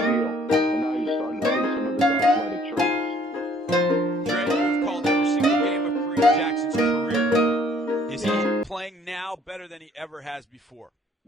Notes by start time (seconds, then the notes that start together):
Already playing: A#3 D#4 G4 A#4 D#5
0.49 D#4 G4 A#4 D#5 G5
0.54 D#5
1.06 D#4 G4 A#4 D#5
1.41 C4 D#4 G4 C5 D#5
1.63 D#4 F4 G#4 C5
1.99 C#4 C#5 F5
2.19 D#4 F4 G#4 C5 D#5 G5
2.76 D#4 F4 G#4 C5 F5 G#5
3.34 D#4 F4 G#4 C5
3.68 F3 D#4 F4 C5
3.72 F4 C5
3.89 D4 F4 A#4 C5
4.26 A#3 A#4 D5
4.46 D4 F4 A#4 C5
4.50 D5 F5
4.82 D4 F4 C5
4.88 C4
4.94 D#5
5.03 D4 F4 A#4 C5 D5 G5
5.40 D4 F5
5.44 D5
5.60 D4 F4 A#4 C5
5.95 D4 F4 C5
6.17 D#4 G4 A#4 C#5
6.22 D#5 G5
6.73 A#3 D#4 G4 A#4 C#5
6.78 A#4 D#5
7.10 A#3 A#4 C#5
7.31 A#3 D#4 G4 A#4 C#5 D#5
7.35 A#4
7.87 D#4 G4 A#4 C#5
8.24 G#3 D#4 G4 G#4 C#5
8.28 C5
8.44 D#4 F4 G#4 C5